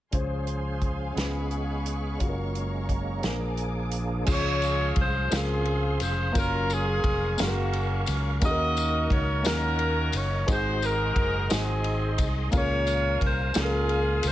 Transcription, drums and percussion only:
0.12 kick, closed hi-hat
0.47 closed hi-hat
0.81 kick, closed hi-hat
1.17 snare, closed hi-hat
1.51 closed hi-hat
1.86 closed hi-hat
2.20 kick, closed hi-hat
2.55 closed hi-hat
2.89 kick, closed hi-hat
3.23 snare, closed hi-hat
3.57 closed hi-hat
3.91 closed hi-hat
4.26 kick, crash, tambourine
4.62 ride, tambourine
4.96 kick, ride
5.31 snare, ride, tambourine
5.65 ride
6.00 ride, tambourine
6.35 kick, ride, tambourine
6.70 ride, tambourine
7.04 kick, ride
7.38 snare, ride, tambourine
7.73 ride
8.06 ride, tambourine
8.41 kick, ride, tambourine
8.77 ride, tambourine
9.10 kick, ride
9.44 snare, ride, tambourine
9.79 ride
10.12 ride, tambourine
10.48 kick, ride, tambourine
10.82 ride, tambourine
11.16 kick, ride
11.50 snare, ride, tambourine
11.84 ride
12.18 kick, ride, tambourine
12.52 kick, ride, tambourine
12.87 ride, tambourine
13.21 kick, ride
13.54 snare, ride, tambourine
13.89 ride
14.23 ride, tambourine

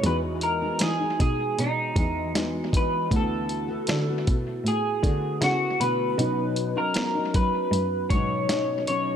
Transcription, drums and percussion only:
0.04 closed hi-hat
0.41 closed hi-hat
0.79 snare, closed hi-hat
1.20 kick, closed hi-hat
1.59 closed hi-hat
1.96 kick, closed hi-hat
2.35 snare, closed hi-hat
2.73 kick, closed hi-hat
3.11 kick, closed hi-hat
3.49 closed hi-hat
3.87 snare, closed hi-hat
4.27 kick, closed hi-hat
4.66 closed hi-hat
5.03 kick, closed hi-hat
5.42 snare, closed hi-hat
5.81 closed hi-hat
6.19 closed hi-hat
6.56 closed hi-hat
6.94 snare, closed hi-hat
7.34 kick, closed hi-hat
7.73 closed hi-hat
8.10 kick, closed hi-hat
8.49 snare, closed hi-hat
8.87 closed hi-hat

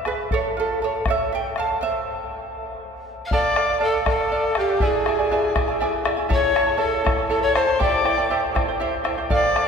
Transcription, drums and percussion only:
0.05 bombo rim
0.18 bombo rim
0.31 bombo rim, bombo low
1.06 bombo rim, bombo low
1.32 bombo rim
1.56 bombo rim
1.69 bombo rim
3.31 bombo low
3.44 bombo rim
3.56 bombo rim
3.94 bombo rim
4.06 bombo rim, bombo low
4.19 bombo rim
4.44 bombo rim
4.55 bombo rim
4.80 bombo low
4.94 bombo rim
5.06 bombo rim
5.45 bombo rim
5.56 bombo rim, bombo low
5.69 bombo rim
5.94 bombo rim
6.05 bombo rim
6.31 bombo low
6.44 bombo rim
6.56 bombo rim
6.95 bombo rim
7.07 bombo rim, bombo low
7.18 bombo rim
7.43 bombo rim
7.55 bombo rim
7.81 bombo low
8.06 bombo rim
8.31 bombo rim
8.44 bombo rim
8.56 bombo rim, bombo low
9.05 bombo rim
9.30 bombo low
9.44 bombo rim
9.56 bombo rim

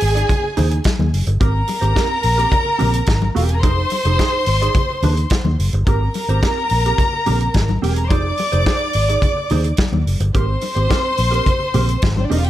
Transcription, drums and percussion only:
0.01 open hi-hat
0.17 closed hi-hat
0.29 kick, closed hi-hat, muted conga, low conga
0.57 open hi-hat, muted conga, low conga
0.71 closed hi-hat
0.84 kick, snare, closed hi-hat, high conga
1.00 high conga
1.14 open hi-hat
1.27 closed hi-hat
1.41 kick, closed hi-hat, muted conga
1.67 open hi-hat, muted conga
1.82 closed hi-hat
1.96 kick, snare, closed hi-hat, high conga
2.23 open hi-hat
2.39 closed hi-hat
2.52 kick, closed hi-hat, low conga
2.79 open hi-hat, muted conga, low conga
2.93 closed hi-hat
3.06 kick, snare, closed hi-hat, high conga
3.22 high conga
3.36 open hi-hat
3.49 closed hi-hat
3.63 kick, closed hi-hat, muted conga
3.90 open hi-hat, muted conga
4.05 closed hi-hat
4.19 kick, snare, closed hi-hat, high conga
4.46 open hi-hat
4.62 closed hi-hat
4.75 kick, closed hi-hat, muted conga, low conga
5.02 open hi-hat, muted conga, low conga
5.17 closed hi-hat
5.30 kick, snare, closed hi-hat, high conga
5.45 high conga
5.60 open hi-hat
5.73 closed hi-hat
5.87 kick, closed hi-hat, muted conga
6.14 open hi-hat, muted conga
6.29 closed hi-hat
6.43 kick, snare, closed hi-hat, high conga
6.70 open hi-hat
6.86 closed hi-hat
6.98 kick, closed hi-hat, muted conga, low conga
7.26 open hi-hat, muted conga, low conga
7.41 closed hi-hat
7.54 kick, snare, closed hi-hat, high conga
7.69 high conga
7.83 open hi-hat
7.96 closed hi-hat
8.10 kick, closed hi-hat, muted conga
8.37 open hi-hat, muted conga
8.53 closed hi-hat
8.66 kick, snare, closed hi-hat, high conga
8.93 open hi-hat
9.09 closed hi-hat
9.22 kick, closed hi-hat, muted conga, low conga
9.50 open hi-hat, muted conga, low conga
9.64 closed hi-hat
9.77 kick, snare, closed hi-hat, high conga
9.93 high conga
10.07 open hi-hat
10.20 closed hi-hat
10.35 kick, closed hi-hat, muted conga
10.61 open hi-hat, muted conga
10.76 closed hi-hat
10.91 kick, snare, closed hi-hat, high conga
11.17 open hi-hat
11.34 closed hi-hat
11.46 kick, closed hi-hat, low conga
11.74 open hi-hat, muted conga, low conga
11.89 closed hi-hat
12.02 kick, snare, closed hi-hat, high conga
12.17 high conga
12.31 open hi-hat
12.44 closed hi-hat

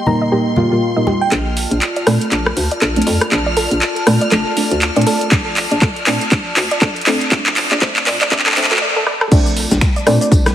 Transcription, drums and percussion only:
0.06 low conga
0.56 low conga
1.07 high conga
1.32 clap, closed hi-hat
1.57 open hi-hat
1.71 closed hi-hat
1.82 clap, closed hi-hat
1.96 closed hi-hat
2.07 cross-stick, open hi-hat
2.21 closed hi-hat
2.32 clap, closed hi-hat
2.46 cross-stick
2.57 open hi-hat
2.71 closed hi-hat
2.82 clap, closed hi-hat
2.96 closed hi-hat
3.02 closed hi-hat
3.07 open hi-hat
3.21 cross-stick, closed hi-hat
3.32 clap, closed hi-hat
3.57 open hi-hat
3.71 closed hi-hat
3.82 clap, closed hi-hat
3.96 closed hi-hat
4.07 cross-stick, open hi-hat
4.21 closed hi-hat
4.32 clap, closed hi-hat
4.57 open hi-hat
4.71 closed hi-hat
4.82 clap, closed hi-hat
4.96 closed hi-hat
5.02 closed hi-hat
5.07 open hi-hat
5.21 closed hi-hat
5.32 kick, clap, closed hi-hat
5.57 clap, open hi-hat
5.71 closed hi-hat
5.82 kick, clap, closed hi-hat
5.96 closed hi-hat
6.07 clap, open hi-hat
6.21 closed hi-hat
6.32 kick, clap, closed hi-hat
6.57 clap, open hi-hat
6.71 closed hi-hat
6.82 kick, clap, closed hi-hat
6.96 closed hi-hat
7.01 closed hi-hat
7.07 clap, open hi-hat
7.21 closed hi-hat
7.32 kick, clap, closed hi-hat
7.46 clap
7.57 clap, open hi-hat
7.71 clap, closed hi-hat
7.82 kick, clap, closed hi-hat
7.96 clap, closed hi-hat
8.07 clap, open hi-hat
8.21 clap, closed hi-hat
8.32 kick, clap, closed hi-hat
8.39 clap
8.46 clap
8.51 clap
8.57 clap, open hi-hat
8.64 clap
8.71 clap, closed hi-hat
8.76 clap
9.07 cross-stick
9.21 cross-stick
9.31 kick, closed hi-hat, tambourine, crash, shaker
9.46 closed hi-hat, shaker
9.56 open hi-hat, tambourine
9.71 snare, closed hi-hat, high conga, shaker
9.81 finger snap, kick, snare, closed hi-hat, tambourine, shaker
9.96 closed hi-hat, shaker
10.07 cross-stick, open hi-hat, tambourine
10.21 closed hi-hat, shaker
10.32 kick, closed hi-hat, tambourine, shaker
10.46 cross-stick, snare, closed hi-hat, high conga, shaker

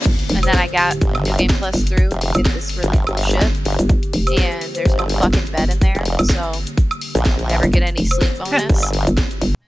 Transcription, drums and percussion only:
0.05 kick, crash, cabasa
0.19 closed hi-hat, cabasa
0.29 open hi-hat
0.43 closed hi-hat, cabasa, high woodblock
0.53 kick, snare, cabasa
0.68 cabasa
0.77 open hi-hat
0.91 closed hi-hat, cabasa
1.01 kick, cabasa
1.15 closed hi-hat, cabasa, high woodblock
1.25 open hi-hat
1.38 closed hi-hat, cabasa
1.49 kick, snare, cabasa
1.63 closed hi-hat, cabasa
1.73 open hi-hat
1.87 closed hi-hat, cabasa
1.97 kick, cabasa
2.11 closed hi-hat, cabasa
2.21 open hi-hat
2.34 closed hi-hat, cabasa, high woodblock
2.45 kick, snare, cabasa
2.59 cabasa
2.69 open hi-hat
2.83 closed hi-hat, cabasa
2.93 kick, cabasa
3.07 closed hi-hat, cabasa, high woodblock
3.17 open hi-hat
3.30 closed hi-hat, cabasa
3.41 kick, snare, cabasa
3.55 closed hi-hat, cabasa
3.65 open hi-hat
3.79 closed hi-hat, cabasa
3.89 kick, cabasa
4.03 closed hi-hat, cabasa
4.13 open hi-hat
4.27 closed hi-hat, cabasa, high woodblock
4.37 kick, snare, cabasa
4.51 cabasa
4.61 open hi-hat
4.75 closed hi-hat, cabasa
4.85 kick, cabasa
4.99 closed hi-hat, cabasa, high woodblock
5.09 open hi-hat
5.22 closed hi-hat, cabasa
5.33 kick, snare, cabasa
5.46 closed hi-hat, cabasa
5.57 open hi-hat
5.71 closed hi-hat, cabasa
5.81 kick, cabasa
5.95 closed hi-hat, cabasa
6.05 open hi-hat
6.19 closed hi-hat, cabasa, high woodblock
6.29 kick, snare, cabasa
6.43 cabasa
6.53 open hi-hat
6.67 closed hi-hat, cabasa
6.78 kick, cabasa
6.91 closed hi-hat, cabasa, high woodblock
7.01 open hi-hat
7.15 closed hi-hat, cabasa
7.25 kick, snare, cabasa
7.39 closed hi-hat, cabasa
7.49 open hi-hat
7.63 closed hi-hat, cabasa
7.73 kick, cabasa
7.87 closed hi-hat, cabasa
7.98 open hi-hat
8.11 closed hi-hat, cabasa, high woodblock
8.21 kick, snare, cabasa
8.35 cabasa
8.45 open hi-hat
8.58 closed hi-hat, cabasa
8.69 kick, cabasa
8.83 closed hi-hat, cabasa, high woodblock
8.93 open hi-hat
9.07 closed hi-hat, cabasa
9.17 kick, snare, cabasa
9.30 closed hi-hat, cabasa
9.41 open hi-hat

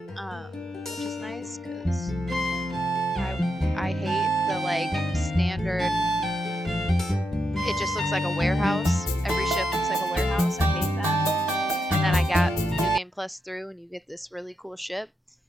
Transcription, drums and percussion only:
8.85 shaker
9.07 shaker
9.18 shaker
9.29 shaker
9.51 shaker
9.72 shaker
9.95 shaker
10.06 shaker
10.17 shaker
10.39 shaker
10.50 shaker
10.60 shaker
10.82 shaker
11.04 shaker
11.26 shaker
11.38 shaker
11.49 shaker
11.70 shaker
11.81 shaker
11.92 shaker
12.14 shaker
12.25 shaker
12.36 shaker
12.57 shaker
12.68 shaker
12.78 shaker

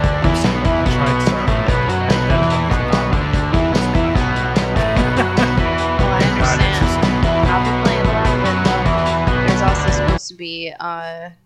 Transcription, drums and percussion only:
0.04 kick, closed hi-hat
0.24 kick, closed hi-hat
0.44 snare, closed hi-hat, tambourine
0.65 kick, closed hi-hat
0.86 kick, closed hi-hat
1.06 closed hi-hat
1.27 snare, closed hi-hat, tambourine
1.48 kick, closed hi-hat
1.69 kick, closed hi-hat
1.90 closed hi-hat
2.10 snare, closed hi-hat, tambourine
2.30 kick, closed hi-hat
2.42 snare
2.50 closed hi-hat
2.71 kick, closed hi-hat
2.92 snare, closed hi-hat, tambourine
3.13 kick, closed hi-hat
3.33 kick, closed hi-hat
3.54 kick, closed hi-hat
3.75 snare, closed hi-hat, tambourine
3.95 kick, closed hi-hat
4.15 kick, closed hi-hat
4.36 closed hi-hat
4.56 snare, closed hi-hat, tambourine
4.76 kick, snare, closed hi-hat
4.96 kick, closed hi-hat
5.16 closed hi-hat
5.37 snare, closed hi-hat, tambourine
5.57 kick, closed hi-hat
5.78 closed hi-hat
5.99 kick, closed hi-hat
6.20 snare, closed hi-hat, tambourine
6.40 kick, closed hi-hat
6.61 kick, closed hi-hat
6.81 kick, closed hi-hat
7.02 snare, closed hi-hat, tambourine
7.23 kick, closed hi-hat
7.43 kick, closed hi-hat
7.65 closed hi-hat
7.85 snare, closed hi-hat, tambourine
8.05 kick, closed hi-hat
8.25 kick, closed hi-hat
8.45 closed hi-hat
8.65 snare, closed hi-hat, tambourine
8.86 kick, closed hi-hat
8.97 snare
9.06 closed hi-hat
9.27 kick, closed hi-hat
9.48 snare, closed hi-hat, tambourine
9.68 kick, closed hi-hat
9.87 kick, closed hi-hat
10.08 kick, closed hi-hat

